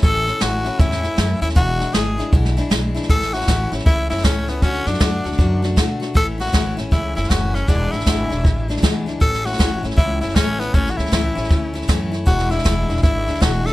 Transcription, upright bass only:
X:1
M:4/4
L:1/8
Q:"Swing" 1/4=157
K:A
V:1 name="Upright bass" clef=bass
A,,,2 A,,,2 E,,2 F,, ^D,, | E,,,2 G,,,2 B,,,2 B,,,2 | A,,,2 A,,, A,,, C,, F,,, C,,2 | D,, F,, F,, D,, F,,2 B,,2 |
A,,,2 A,,, A,,, C,, F,,, F,,,2 | E,,, G,,, G,,, E,,, A,,,2 z2 | A,,,2 A,,, A,,, C,, F,,, A,,,2 | A,,, C,, C,, A,,, D,,2 F,,2 |
E,,,2 E,,, E,,, G,,, D,, E,,,2 |]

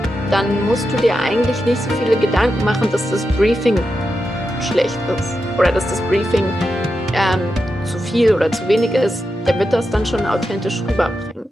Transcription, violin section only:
X:1
M:4/4
L:1/8
Q:1/4=64
K:Fmix
V:1 name="Violin section"
[Aa]4 [Gg]4 | [Ff]4 [Aa]4 | [K:Bblyd] z8 |]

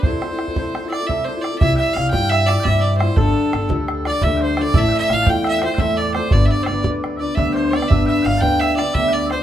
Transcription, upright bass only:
X:1
M:9/8
L:1/8
Q:3/8=115
K:C
V:1 name="Upright bass" clef=bass
z8 z | C,, z C,, G,,3 G,,3 | G,,, z G,,, D,,3 D,,3 | A,,, z A,,, E,,3 E,,3 |
G,,, z G,,, D,,3 D,,3 | G,,, z G,,, D,,3 D,,3 |]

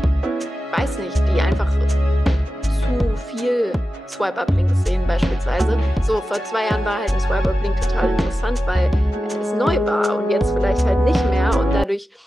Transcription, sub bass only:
X:1
M:4/4
L:1/16
Q:1/4=81
K:C#m
V:1 name="Sub bass" clef=bass
C,, z4 z C,,6 C,, z G,,,2 | F,,, z6 z F,,2 F,,, F,,,3 C,,2 | F,,, z4 z F,,,4 E,,,4- E,,, C,, | C,, z6 z G,,,2 C,, C,,3 G,,,2 |]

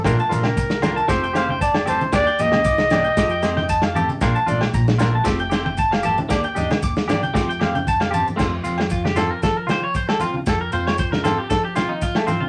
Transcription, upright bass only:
X:1
M:4/4
L:1/16
Q:1/4=115
K:Fmix
V:1 name="Upright bass" clef=bass
B,,, z B,,,2 C,,4 F,,,8 | E,, z E,,2 C,,4 F,,8 | B,,, z B,,,2 B,,,4 F,,,8 | E,, z E,,2 E,,4 F,,8 |
F,,2 F,,6 F,8 | F,,2 F,,6 F,8 |]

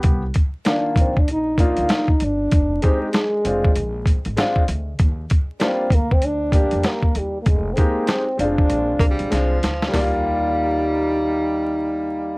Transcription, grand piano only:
X:1
M:4/4
L:1/16
Q:"Swing 16ths" 1/4=97
K:Eb
V:1 name="Grand piano"
[=B,G] z3 [E,_B,DF]2 z4 [B,DEF]2 z4 | z2 [A,CEG]2 z2 [A,CDF]2 z4 [A,CDF]2 z2 | z4 [G,B,DF]2 z4 [G,B,DG]2 z4 | z2 [A,CEG]2 z2 [G,A,CDF]6 [A,CDF]2 z2 |
[G,B,Fd]16 |]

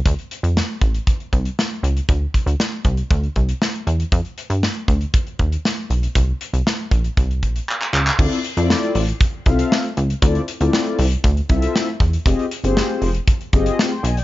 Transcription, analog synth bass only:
X:1
M:4/4
L:1/16
Q:1/4=118
K:Fmix
V:1 name="Analog synth bass" clef=bass
D,, z2 F,,2 z A,,,2 z2 C,,2 z2 ^C,,2 | D,,2 z D,, z2 C,,2 D,,2 C,,2 z2 =E,,2 | F,, z2 G,,2 z D,,2 z2 E,,2 z2 =B,,,2 | C,,2 z C,, z2 B,,,2 C,,2 B,,,2 z2 _D,,2 |
D,, z2 F,,2 z A,,,2 z2 C,,2 z2 ^C,,2 | D,,2 z D,, z2 C,,2 D,,2 C,,2 z2 =E,,2 | F,,, z2 G,,,2 z F,,,2 z2 G,,,2 z2 =B,,,2 |]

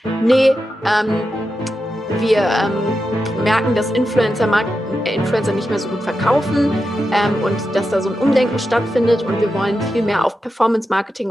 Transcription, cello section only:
X:1
M:4/4
L:1/8
Q:1/4=117
K:Ador
V:1 name="Cello section" clef=bass
A,, A,, A,, A,, A,, A,, A,, z | A,, A,, A,, A,, A,, A,, A,, z | A,, A,, A,, A,, A,, A,, A,, z | A,, A,, A,, A,, A,, A,, A,, z |
A,, A,, A,, A,, A,, A,, A,, z |]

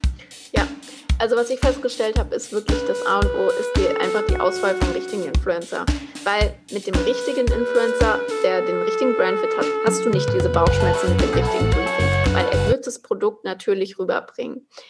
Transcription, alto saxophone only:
X:1
M:4/4
L:1/8
Q:1/4=113
K:F#phr
V:1 name="Alto saxophone"
z8 | z2 B2 B2 A2 | F4 z4 | z2 B2 B3 A- |
A6 B2 | B2 A2 c2 B2 |]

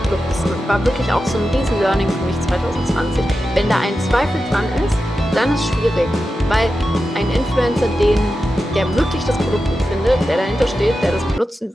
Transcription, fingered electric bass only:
X:1
M:4/4
L:1/16
Q:"Swing" 1/4=148
K:E
V:1 name="Fingered electric bass" clef=bass
E,,,3 E,,2 z B,,,2 z B,,,2 z E,,,3 G,,,- | G,,, z B,,,2 z E,,,3 E,,,2 F,,,2 G,,,2 B,,,2 | B,,,3 B,,2 z F,,2 z F,,2 z B,,,3 G,,, | A,,,2 E,,2 z A,,,3 A,,,3 E,,2 z F,,, z |
E,,,3 E,,2 z B,,,2 z B,,,2 z E,,,3 G,,,- | G,,, z B,,,2 z E,,,3 E,,,2 G,,,2 F,,,2 E,,,2 | E,,,3 E,,2 z B,,,2 z B,,,2 z E,,,3 z |]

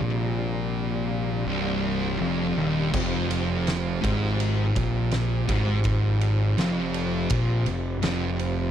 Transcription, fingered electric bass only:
X:1
M:4/4
L:1/8
Q:1/4=82
K:Fdor
V:1 name="Fingered electric bass" clef=bass
B,,,4 C,,,2 F,,, E,,, | F,,,3 A,,,2 B,,,2 A,,,- | A,,,2 F,,,2 B,,, F,,, F,,,2 |]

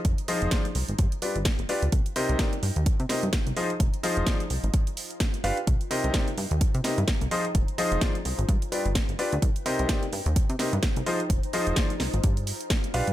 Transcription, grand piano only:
X:1
M:4/4
L:1/8
Q:"Swing 16ths" 1/4=128
K:Cm
V:1 name="Grand piano"
z [F,EFAce] [F,EFAcd] z2 [G,DFG=Bd] z [DFGBd] | z [C,EGBce] [C,EGBcd] z2 [C,EGBce] z [F,EFAce] | z [F,EFAce] [F,EFAcd] z4 [DFG=Bf] | z [C,EGBce] [C,EGBcd] z2 [C,EGBce] z [F,EFAce] |
z [F,EFAce] [F,EFAc] z2 [G,DFG=Bd] z [DFGBd] | z [C,EGBce] [C,EGBcd] z2 [C,EGBce] z [F,EFAce] | z [F,EFAce] [F,EFAcd] z4 [DFG=Bf] |]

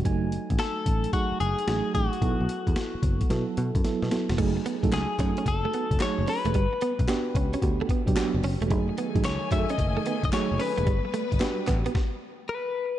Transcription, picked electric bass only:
X:1
M:4/4
L:1/16
Q:"Swing 16ths" 1/4=111
K:F#dor
V:1 name="Picked electric bass" clef=bass
F,,,3 A,,, z2 A,,,2 z2 F,,, z A,,, z A,,, z | B,,, B,,, z E,, z2 F,,,2 B,, z B,, F,, z B,, z E,,, | F,,,2 z A,,, C,, z F,, z F,,,2 z F,,, z F,,, z E,,, | =G,,, z2 B,,, z2 C,,2 =D,,2 z B,,, z F,,, F,,, E,,, |
F,,,2 z A,,, C,, z F,, z F,,,2 z F,,, z F,,, z E,,, | =G,,, z2 G,,, z2 A,,,2 z8 |]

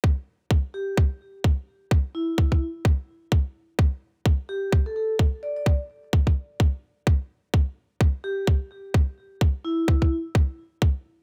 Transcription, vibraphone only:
X:1
M:4/4
L:1/16
Q:"Swing 16ths" 1/4=128
K:Em
V:1 name="Vibraphone"
z6 G2 z8 | z2 E4 z8 z2 | z6 G2 z A A z3 d d | z16 |
z6 G2 z8 | z2 E4 z8 z2 |]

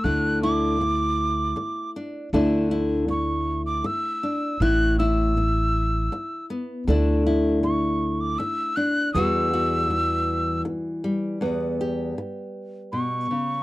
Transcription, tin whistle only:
X:1
M:3/4
L:1/16
Q:1/4=79
K:Edor
V:1 name="Tin whistle"
f'2 d'8 z2 | z4 c'3 d' e'4 | f'2 e'8 z2 | z4 c'3 d' e'2 f'2 |
e'8 z4 | z8 c'4 |]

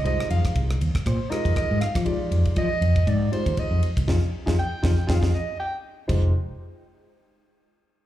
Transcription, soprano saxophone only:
X:1
M:4/4
L:1/8
Q:"Swing 16ths" 1/4=119
K:Fdor
V:1 name="Soprano saxophone"
e f z2 c e e f | z2 e2 d c e z | z2 g2 f e g z | z8 |]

